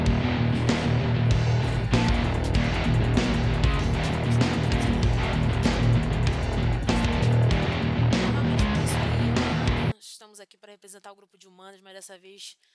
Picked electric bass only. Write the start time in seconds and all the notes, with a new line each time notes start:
0.06 D#1
0.22 E1
0.38 D#1
0.53 D#1
0.68 D#1
0.84 D#1
0.99 D#1
1.14 D#1
1.31 D#1
1.62 D#1
1.77 muted picked electric bass stroke
1.92 A#1
2.08 D#1
2.24 D#1
2.55 D#1
2.70 E1
2.86 D#1
3.01 D#1
3.16 B1
3.31 D#1
3.47 D#1
3.64 C#2
3.78 D#1
3.93 D#1
4.09 D#1
4.25 D#1
4.41 E1
4.56 D#1
4.72 D#1
4.87 D#1
5.03 D#1
5.18 E1
5.34 D#1
5.49 D#1
5.64 D#1
5.79 D#1
5.95 D#1
6.11 D#1
6.27 D#1
6.57 D#1
6.73 muted picked electric bass stroke
6.88 A#1
7.04 D#1
7.20 D#1
7.51 D#1
7.66 E1
7.81 D#1
7.97 D#1
8.12 B1
8.27 D#1
8.43 D#1
8.59 C#2
8.75 D#1
8.90 D#1
9.05 D#1
9.21 D#1
9.36 E1
9.52 D#1
9.67 D#1
9.83 D#1